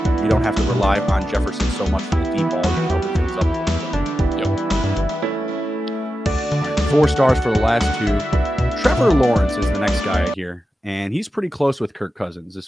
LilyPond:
<<
  \new Staff \with { instrumentName = "Analog synth lead" } { \time 4/4 \key d \major \tempo 4 = 116 e'4. d'2 r8 | e'4 fis'8 g'8 fis'8 e'4 d'8 | e'2. r4 | d''4. fis''4. fis''8 e''8~ |
e''4. d''4. d''4 | }
  \new Staff \with { instrumentName = "Grand piano" } { \time 4/4 \key d \major <b d' fis'>1 | <b e' g'>1 | <b d' g'>2 <a cis' e'>2 | <a d' fis'>1 |
<b d' fis'>1 | }
  \new Staff \with { instrumentName = "Analog synth pad" } { \time 4/4 \key d \major << { <a d'>1 | <e g'>1 | <g d' b'>2 a2 | <d d' a'>1 |
a1 | } \\ { b1~ | b1 | e'2 cis'2 | fis'1 |
b1 | } >> }
  \new Staff \with { instrumentName = "Analog synth bass" } { \clef bass \time 4/4 \key d \major b,,16 r16 b,16 r16 b,,16 b,16 b,,16 r16 b,,16 r16 b,,16 r16 b,,16 r16 d,16 r16 | e,16 r16 e16 r16 e,16 e16 e,16 r16 e,16 r16 e,16 r16 e,16 r16 fis,,16 r16 | g,,16 r16 g,16 r16 g,,16 g,16 g,,16 r2 r16 | d,16 r16 d16 r16 d,16 d16 d,16 r16 d,16 r16 d,16 r16 d,16 r16 a,,16 r16 |
b,,16 r16 b,16 r16 b,,16 b,16 b,,16 r16 b,,16 r16 b,,16 r16 b,,16 r16 d,16 r16 | }
  \new DrumStaff \with { instrumentName = "Drums" } \drummode { \time 4/4 <hh bd>16 hh16 <hh bd>16 hh16 <hc hh sn>16 hh16 hh16 hh16 <hh bd>16 hh16 hh16 hh16 <hc hh sn>16 hh16 hh16 hh16 | <hh bd>16 hh16 hh16 hh16 <hc hh sn>16 hh16 hh16 hh16 <hh bd>16 hh16 <hh bd>16 hh16 <hc hh sn>16 hh16 hh16 hh16 | <hh bd>16 hh16 hh16 hh16 <hc hh sn>16 hh16 hh16 hh16 r4 r4 | <cymc hh bd>16 hh16 hh16 hh16 <hc hh sn>16 hh16 hh16 hh16 <hh bd>16 hh16 <hh bd>16 hh16 <hc hh sn>16 hh16 hh16 hh16 |
<hh bd>16 hh16 <hh bd>16 hh16 <hc hh sn>16 hh16 hh16 hh16 <hh bd>16 hh16 hh16 hh16 <hc hh sn>16 hh16 hh16 hh16 | }
>>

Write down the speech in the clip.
You don't have to rely on Jefferson so much for the deep ball. You can open things up a little bit. Yep. All right, four stars for the last two. Trevor Lawrence is the next guy here, and he's pretty close with Kirk Cousins as